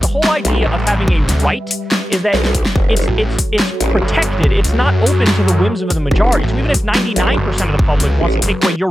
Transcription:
0.00 2.72 G3 medium
0.00 2.72 G4 medium
0.00 2.72 B4 medium
0.00 2.72 E5 medium
0.00 kick medium
0.00 open hi-hat loud
0.24 snare loud
0.24 clap medium
0.45 0.64 B1 loud
0.45 closed hi-hat medium
0.66 1.27 A1 loud
0.87 closed hi-hat medium
1.08 kick loud
1.29 1.48 D2 loud
1.29 snare medium
1.29 closed hi-hat medium
1.40 closed hi-hat soft
1.71 open hi-hat medium
1.92 snare loud
1.92 clap medium
2.13 snare medium
2.13 closed hi-hat medium
2.34 2.64 B1 loud
2.34 snare medium
2.45 snare medium
2.55 kick medium
2.55 closed hi-hat medium
2.66 snare medium
2.76 3.06 F#1 loud
2.76 8.76 F#3 medium
2.76 8.76 F#4 medium
2.76 8.76 A4 medium
2.76 6.08 C#5 medium
2.76 kick loud
2.97 closed hi-hat medium
3.08 3.37 A1 loud
3.39 kick medium
3.39 open hi-hat medium
3.59 snare loud
3.59 clap medium
3.80 4.00 A1 loud
3.80 closed hi-hat medium
4.02 4.63 G1 loud
4.22 closed hi-hat medium
4.43 kick loud
4.64 4.84 C#2 loud
4.64 closed hi-hat medium
4.86 5.68 F#2 medium
5.06 open hi-hat medium
5.27 snare loud
5.27 clap medium
5.48 closed hi-hat medium
5.90 kick medium
5.90 closed hi-hat medium
6.11 6.42 F#1 loud
6.11 8.76 B4 medium
6.11 kick loud
6.32 closed hi-hat medium
6.43 6.73 A1 loud
6.74 kick medium
6.74 open hi-hat medium
6.95 snare loud
6.95 clap medium
7.16 7.36 A1 loud
7.16 closed hi-hat medium
7.37 7.99 G1 loud
7.58 closed hi-hat medium
7.79 kick loud
8.00 8.20 C#2 loud
8.00 closed hi-hat medium
8.21 8.40 A1 loud
8.42 8.51 F#1 loud
8.42 open hi-hat medium
8.63 snare loud
8.63 clap medium

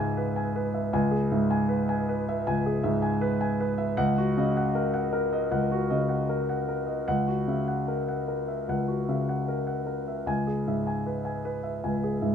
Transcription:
0.00 0.89 C#2 medium
0.00 0.95 G#2 medium
0.00 0.95 G#4 medium
0.00 0.17 B4 medium
0.00 0.74 E5 medium
0.00 0.36 G#5 medium
0.17 0.47 B4 medium
0.36 0.66 G#5 medium
0.56 0.86 B4 medium
0.74 1.04 E5 soft
0.93 2.41 C#2 medium
0.93 1.23 G#5 medium
1.11 1.42 G#4 medium
1.32 1.92 G#2 medium
1.32 1.62 E5 soft
1.51 1.80 G#5 medium
1.69 1.99 B4 medium
1.89 2.19 G#5 medium
2.09 2.38 B4 medium
2.29 2.58 E5 medium
2.47 3.95 C#2 medium
2.47 2.77 G#5 medium
2.66 2.96 G#4 medium
2.83 3.45 G#2 medium
2.83 3.14 E5 medium
3.02 3.33 G#5 medium
3.21 3.52 B4 medium
3.41 3.71 G#5 medium
3.60 3.90 B4 medium
3.78 3.97 E5 medium
3.97 5.46 C#2 medium
3.97 4.28 F#5 medium
4.18 4.48 F#4 medium
4.37 4.97 C#3 medium
4.37 4.67 D#5 medium
4.57 4.86 F#5 medium
4.75 5.05 A#4 medium
4.94 5.24 F#5 medium
5.13 5.43 A#4 medium
5.33 5.62 D#5 medium
5.52 7.03 C#2 medium
5.52 5.82 F#5 medium
5.72 6.01 F#4 medium
5.90 6.52 C#3 soft
5.90 6.20 D#5 medium
6.09 6.39 F#5 medium
6.29 6.60 A#4 medium
6.49 6.80 F#5 soft
6.68 6.99 A#4 soft
6.87 7.07 D#5 soft
7.08 8.65 C#2 medium
7.08 7.39 F#5 medium
7.28 7.59 F#4 soft
7.48 8.12 C#3 soft
7.48 7.80 E5 soft
7.68 8.00 F#5 soft
7.88 8.20 A#4 soft
8.08 8.40 F#5 soft
8.28 8.60 A#4 soft
8.48 8.80 E5 soft
8.69 10.24 C#2 soft
8.69 9.01 F#5 medium
8.88 9.20 F#4 soft
9.09 9.72 C#3 soft
9.09 9.41 E5 soft
9.29 9.61 F#5 soft
9.48 9.80 A#4 soft
9.67 10.00 F#5 soft
9.86 10.19 A#4 soft
10.08 10.28 E5 soft
10.26 11.78 C#2 medium
10.26 10.59 G#5 medium
10.47 10.78 G#4 soft
10.67 11.29 G#2 soft
10.67 10.98 E5 soft
10.87 11.18 G#5 soft
11.06 11.37 B4 soft
11.25 11.56 G#5 soft
11.45 11.76 B4 soft
11.63 11.95 E5 soft
11.84 12.35 C#2 soft
11.84 12.15 G#5 soft
12.04 12.34 G#4 soft
12.22 12.35 G#2 soft
12.22 12.35 E5 soft

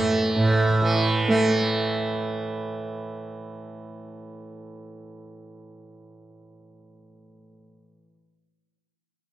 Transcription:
0.00 0.35 A2 medium
0.00 0.81 E3 medium
0.00 0.31 A3 medium
0.00 1.28 A3 medium
0.36 7.51 A2 medium
0.82 7.97 E3 medium
1.28 7.39 A3 medium

